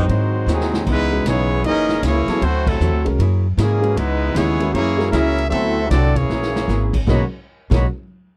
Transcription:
Already playing: trombone section D#3 F#3 C4, trumpet section G#3 C5
0.00 trumpet section D#4 F#4
0.09 upright bass G#2, hollow-body jazz guitar G#2 F#3 C4 E4, kick, ride
0.47 upright bass D#2, hollow-body jazz guitar G#2 F#3 C4 E4, trombone section C3 D#3 G#3, snare, hi-hat pedal
0.51 trumpet section F#3 C4 D#4 G#4
0.61 snare
0.74 snare
0.86 upright bass C#2, hollow-body jazz guitar C#3 E3 B3 D#4, trombone section E3 G#3 B3, kick, crash
0.90 trumpet section G#3 D#4 E4 B4
1.12 grand piano G#3 C#4 F#4 B4
1.25 upright bass B1, hollow-body jazz guitar C#3 E3 B3 D#4, trombone section E3 G#3 C#4, trumpet section B3 E4 G#4 C#5, kick, snare, hi-hat pedal, ride
1.64 upright bass F#1, trombone section E3 A#3 D#4, hollow-body jazz guitar F#3 A#3 E4 G#4, trumpet section C#4 G#4 A#4 D#5, kick, ride
1.89 snare
2.03 upright bass C#2, trombone section E3 A#3 C#4, hollow-body jazz guitar F#3 A#3 E4 G#4, trumpet section A#3 E4 G#4 C#5, kick, snare, hi-hat pedal, ride
2.28 grand piano F#3 B3 E4 A4, muted upright bass stroke, snare, ride
2.42 upright bass D2, hollow-body jazz guitar D3 C4 E4 F#4, trombone section F#3 A3 C4, trumpet section A3 E4 F#4 C5, kick, ride
2.67 trombone section C3 F#3 A3, trumpet section F#3 C4 E4 A4, kick, crash
2.80 upright bass E2, hollow-body jazz guitar D3 C4 E4 F#4, hi-hat pedal
2.93 upright bass D2
3.05 upright bass C2, grand piano G#3 C#4 F#4 A#4, ride
3.19 upright bass F#2, hollow-body jazz guitar F#3 A#3 E4 G#4, kick, ride
3.57 upright bass G#2, trombone section C#3 E3 G#3, hollow-body jazz guitar F#3 A#3 E4 G#4, trumpet section A#3 C#4 G#4, kick, snare, hi-hat pedal, ride
3.81 grand piano G#3 C#4 F#4 B4, ride
3.95 upright bass C#2, hollow-body jazz guitar C#3 E3 B3 D#4, trombone section E3 G#3 B3, trumpet section G#3 D#4 E4 B4, kick, ride
4.33 upright bass D#2, hollow-body jazz guitar C#3 E3 B3, trombone section G#3 C#4 E4, trumpet section B3 E4 G#4 C#5, kick, snare, hi-hat pedal, ride
4.37 hollow-body jazz guitar D#4
4.60 grand piano G#3 C#4 F#4 A#4, ride
4.71 upright bass F#2, trombone section E3 A#3 C#4, hollow-body jazz guitar F#3 A#3, trumpet section A#3 E4 G#4 C#5, kick, ride
4.76 hollow-body jazz guitar E4 G#4
4.98 grand piano G#3 C#4 F#4 A#4, snare
5.10 upright bass C#2, hollow-body jazz guitar F#3 A#3, trombone section A#3 C#4 E4, trumpet section C#4 G#4 A#4 E5, kick, snare, hi-hat pedal, ride
5.15 hollow-body jazz guitar E4 G#4
5.38 ride
5.48 upright bass D2, hollow-body jazz guitar D3, grand piano F#3 B3 E4 A4, trombone section A3 C4 E4, trumpet section C4 F#4 A4 D5 E5, kick, ride
5.53 hollow-body jazz guitar F#3 C4 E4
5.89 upright bass C2, hollow-body jazz guitar D3 F#3 C4 E4, trombone section F#3 A3 D4, trumpet section C4 F#4 A4 C5 D5, kick, snare, hi-hat pedal, ride
6.15 trombone section E3 A#3 C#4, trumpet section A#3 E4 G#4 C#5, kick, ride
6.29 upright bass A#1, hollow-body jazz guitar F#3 A#3 E4 G#4, snare
6.43 snare
6.56 snare
6.68 upright bass G#1, hollow-body jazz guitar F#3 A#3 E4 G#4, snare, hi-hat pedal
6.93 kick, crash
7.07 upright bass B1, hollow-body jazz guitar B2 D#3 A#3 C#4, trombone section B2 F#3 A#3 D#4, grand piano G#3 C#4 F#4 A#4, trumpet section F#4 C#5 D#5 B5, kick, snare
7.70 upright bass B1, hollow-body jazz guitar B2 D#3 A#3 C#4, trombone section B2 F#3 A#3 D#4, grand piano G#3 C#4 F#4 A#4, trumpet section F#4 C#5 D#5 B5, kick, snare, crash

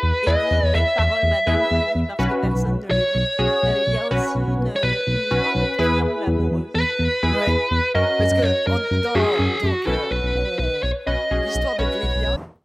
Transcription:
Already playing: lead electric guitar B4
0.03 analog synth bass E2
0.27 analog synth bass E2, analog polysynth E4 G#4 B4, lead electric guitar D#5
0.51 analog synth bass E2
0.63 analog synth bass E2
0.75 analog synth bass E2, lead electric guitar E5
0.99 analog synth bass E2, lead electric guitar E5
1.23 analog synth bass E2
1.47 analog synth bass E2, analog polysynth E4 G#4 B4
1.71 analog synth bass E2
1.95 analog synth bass E2
2.19 analog synth bass B1, analog polysynth C#4 F#4 B4
2.43 analog synth bass B1
2.55 analog synth bass B1
2.67 analog synth bass B1
2.91 analog synth bass B1, lead electric guitar C#5
3.15 analog synth bass B1
3.39 analog synth bass B1, analog polysynth C#4 F#4 G#4
3.63 analog synth bass B1
3.87 analog synth bass B1
4.11 analog synth bass B1, analog polysynth C#4 F#4 B4
4.35 analog synth bass B1
4.47 analog synth bass B1
4.59 analog synth bass B1
4.76 lead electric guitar C#5
4.83 analog synth bass B1, lead electric guitar B4
5.07 analog synth bass B1
5.31 analog synth bass B1, analog polysynth C#4 F#4 B4
5.55 analog synth bass B1
5.79 analog synth bass E2, analog polysynth E4 G#4 B4
6.27 analog synth bass E2
6.39 analog synth bass E2
6.51 analog synth bass E2
6.75 analog synth bass E2, lead electric guitar B4
6.99 analog synth bass E2
7.23 analog synth bass E2, analog polysynth E4 G#4 B4
7.47 analog synth bass E2
7.71 analog synth bass E2
7.95 analog synth bass F#2, analog polysynth C#4 F#4 A#4, lead electric guitar D#5
8.19 analog synth bass F#2
8.31 analog synth bass F#2
8.43 analog synth bass F#2, lead electric guitar C#5
8.67 analog synth bass F#2, lead electric guitar A#4
8.91 analog synth bass F#2
9.15 analog synth bass F#2, analog polysynth C#4 F#4 G#4, lead electric guitar G#4
9.39 analog synth bass F#2
9.63 analog synth bass F#2
9.70 lead electric guitar F#4
9.87 analog synth bass B1, analog polysynth C#4 F#4 B4, lead electric guitar A4
10.11 analog synth bass B1, lead electric guitar B4
10.23 analog synth bass B1
10.35 analog synth bass B1
10.59 analog synth bass B1, lead electric guitar B4
10.83 analog synth bass B1, lead electric guitar C#5
11.07 analog synth bass B1, analog polysynth C#4 F#4 B4, lead electric guitar D#5
11.31 analog synth bass B1, analog polysynth C#4 F#4 G#4
11.55 analog synth bass B1
11.79 analog synth bass B1, analog polysynth C#4 F#4 B4, lead electric guitar C#5
12.03 analog synth bass B1
12.15 analog synth bass B1
12.27 analog synth bass B1

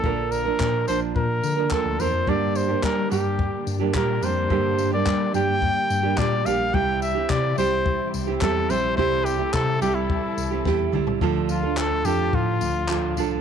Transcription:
Already playing: trumpet A4
0.04 tine electric piano A#1, nylon-string guitar A#2 D3 F3 A#3 D4 A#4, kick
0.31 trumpet A#4, tambourine
0.45 nylon-string guitar F3 A#3 D4 A#4
0.60 tine electric piano A#2, kick, clap
0.88 tine electric piano A#1, nylon-string guitar F3 A#3 D4 A#4, trumpet C5, tambourine
1.16 tine electric piano A#2, trumpet A#4, kick
1.43 tine electric piano D3, tambourine
1.57 nylon-string guitar F3 A#3 D4 A#4
1.70 nylon-string guitar F3 A#3 D4 A#4, trumpet A4, kick, clap
1.86 tine electric piano D2
1.99 tine electric piano E2, nylon-string guitar F3 A#3 D4 A#4, trumpet C5, tambourine
2.13 tine electric piano F2
2.27 nylon-string guitar G2 D3 G3 A#3 D4 G4, tine electric piano G2, string section A#2 D3 G3 D4 G4, trumpet D5, kick
2.55 trumpet C5, tambourine
2.68 nylon-string guitar G3 A#3 D4 G4
2.83 tine electric piano G3, trumpet A#4, kick, clap
3.10 tine electric piano G2, nylon-string guitar G3 A#3 D4 G4, trumpet G4, tambourine
3.39 kick
3.67 tine electric piano G2, tambourine
3.80 nylon-string guitar G3 A#3 D4 G4
3.93 tine electric piano A#2, nylon-string guitar G3 A#3 D4 G4, trumpet A#4, kick, clap
4.21 tine electric piano F2, nylon-string guitar G3 A#3 D4 G4, trumpet C5, tambourine
4.50 nylon-string guitar G2 D3 G3 A#3 D4 G4, tine electric piano G2, kick
4.78 tambourine
4.92 nylon-string guitar G3 A#3 D4 G4, trumpet D5
5.06 tine electric piano G3, kick, clap
5.33 tine electric piano G2, nylon-string guitar G3 A#3 D4 G4, trumpet G5, tambourine
5.62 kick
5.90 tine electric piano G2, tambourine
6.03 nylon-string guitar G3 A#3 D4 G4
6.17 tine electric piano A#2, nylon-string guitar G3 A#3 D4 G4, trumpet D5, kick, clap
6.44 tine electric piano A#1, nylon-string guitar G3 A#3 D4 G4, trumpet F5, tambourine
6.73 tine electric piano C2, nylon-string guitar C3 G3 C4 E4 G4, string section C3 E3 E4, trumpet G5, kick
7.02 trumpet E5, tambourine
7.15 nylon-string guitar C4 E4 G4
7.30 tine electric piano C3, trumpet D5, kick, clap
7.57 tine electric piano C2, nylon-string guitar G3 C4 E4 G4, trumpet C5, tambourine
7.86 kick
8.14 tine electric piano C2, tambourine
8.27 nylon-string guitar C4 E4 G4
8.41 tine electric piano E2, nylon-string guitar G3 C4 E4 G4, trumpet A4, kick, clap
8.69 tine electric piano A#1, nylon-string guitar G3 C4 E4 G4, trumpet C5, tambourine
8.97 tine electric piano C2, nylon-string guitar C3 G3 C4 E4 G4, string section A4, trumpet C5, kick
9.25 trumpet G4, tambourine
9.39 nylon-string guitar C4 E4 G4
9.53 tine electric piano C3, trumpet A4, kick, clap
9.81 tine electric piano C2, nylon-string guitar G3 C4 E4 G4, trumpet G4, tambourine
9.95 trumpet E4
10.10 kick
10.37 tine electric piano C2, tambourine
10.51 nylon-string guitar C4 E4 G4
10.65 tine electric piano E2, nylon-string guitar G3 C4 E4 G4, kick, snare
10.92 tine electric piano C2, nylon-string guitar G3 C4 E4 G4, mid tom
11.07 floor tom
11.21 tine electric piano D2, string section A2 D3 F3 D4 F4, nylon-string guitar D3 F3 D4 F4 A4, kick
11.49 trumpet F4, tambourine
11.63 nylon-string guitar D4 F4 A4
11.77 trumpet A4, clap
12.05 tine electric piano F2, nylon-string guitar F3 D4 F4 A4, trumpet G4, tambourine
12.33 tine electric piano A2, trumpet F4, kick
12.61 tine electric piano D2, tambourine
12.89 nylon-string guitar F3 D4 F4 A4, clap
13.17 tine electric piano C2, nylon-string guitar F3 D4 F4 A4, tambourine

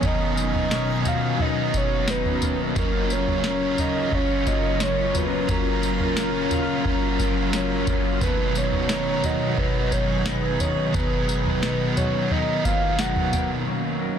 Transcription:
Already playing: string machine B2 D#3 F#3 C#4 D#4, clean electric guitar A#3 D#4 F#4, synth texture G#5
0.02 overdriven electric guitar B2 D#3 F#3 B3 D#4 A#4, clean electric guitar B2, soft synth lead D#5, kick, floor tom, tambourine
0.37 clean electric guitar A#3, tambourine
0.54 floor tom
0.70 overdriven electric guitar F#3 B3 D#4, clean electric guitar C#4, snare, tambourine
0.76 overdriven electric guitar A#4
0.89 clean electric guitar D#4
1.05 clean electric guitar F#4, synth texture D#5, soft synth lead F5, floor tom, tambourine
1.37 overdriven electric guitar F#3, clean electric guitar D#4, floor tom
1.41 overdriven electric guitar B3 D#4, soft synth lead D#5
1.74 soft synth lead C#5, kick, tambourine
2.08 clean electric guitar D#4, soft synth lead B4, snare, tambourine
2.25 floor tom
2.42 clean electric guitar A#3, floor tom, tambourine
2.75 string machine C#3 F#3 F4, overdriven electric guitar F#3 C#4 F4 A#4, clean electric guitar F#3, synth texture A#4, soft synth lead A#4, kick, floor tom, tambourine
2.97 synth texture C#5
3.10 clean electric guitar A#3, soft synth lead C#5, tambourine
3.27 floor tom
3.43 overdriven electric guitar F#3 C#4 F4, clean electric guitar C#4, snare, tambourine
3.48 overdriven electric guitar A#4
3.77 clean electric guitar D#4, soft synth lead D#5, synth texture A#5, floor tom, tambourine
3.96 clean electric guitar F4
4.09 overdriven electric guitar F#3, clean electric guitar C#4, kick, floor tom
4.13 overdriven electric guitar C#4 F4, soft synth lead C#5
4.46 clean electric guitar A#3, soft synth lead D#5, kick, tambourine
4.80 clean electric guitar C#4, soft synth lead C#5, snare, tambourine
5.15 soft synth lead B4, floor tom, tambourine
5.47 overdriven electric guitar F#3 C#4 F4 A#4, clean electric guitar F#3, soft synth lead A#4, kick, floor tom, tambourine
5.83 clean electric guitar A#3, tambourine
6.00 floor tom
6.16 overdriven electric guitar F#3 C#4 F4, clean electric guitar C#4, snare, tambourine
6.21 overdriven electric guitar A#4
6.51 clean electric guitar F4, floor tom, tambourine
6.82 overdriven electric guitar F#3, clean electric guitar C#4, kick, floor tom
6.86 overdriven electric guitar C#4 F4
6.93 overdriven electric guitar A#4
7.19 clean electric guitar A#3, kick, tambourine
7.53 clean electric guitar C#4, snare, tambourine
7.87 clean electric guitar A#3, kick, floor tom, tambourine
8.20 overdriven electric guitar B2 D#3 F#3 B3 D#4, clean electric guitar B2, string machine B2 D#3 D#4, soft synth lead B4, kick, floor tom, tambourine
8.55 clean electric guitar A#3, soft synth lead C#5, tambourine
8.72 floor tom
8.88 overdriven electric guitar F#3 B3 D#4, clean electric guitar D#4, synth texture G#4, snare, tambourine
8.93 overdriven electric guitar A#4
9.24 clean electric guitar F#4, soft synth lead D#5, floor tom, tambourine
9.55 overdriven electric guitar F#3, clean electric guitar D#4, kick, floor tom
9.59 overdriven electric guitar B3 D#4, soft synth lead B4
9.92 soft synth lead C#5, kick, tambourine
10.26 clean electric guitar D#4, soft synth lead B4, snare, tambourine
10.60 soft synth lead C#5, floor tom, tambourine
10.92 overdriven electric guitar B2 D#3 F#3 B3 D#4, clean electric guitar B2, soft synth lead B4, kick, floor tom, tambourine
11.29 tambourine
11.46 floor tom
11.61 overdriven electric guitar F#3 B3 D#4, clean electric guitar D#4, snare, tambourine
11.96 clean electric guitar F#4, soft synth lead C#5, floor tom, tambourine
12.28 overdriven electric guitar F#3, clean electric guitar D#4, soft synth lead D#5, floor tom
12.32 overdriven electric guitar B3 D#4
12.39 overdriven electric guitar A#4
12.65 clean electric guitar A#3, soft synth lead F5, kick, tambourine
12.99 clean electric guitar D#4, soft synth lead F#5, snare, tambourine
13.16 floor tom
13.33 clean electric guitar A#3, floor tom, tambourine
13.66 string machine D#3 F#3 A#3 C#4 F#4, clean electric guitar F#3
14.01 clean electric guitar A#4

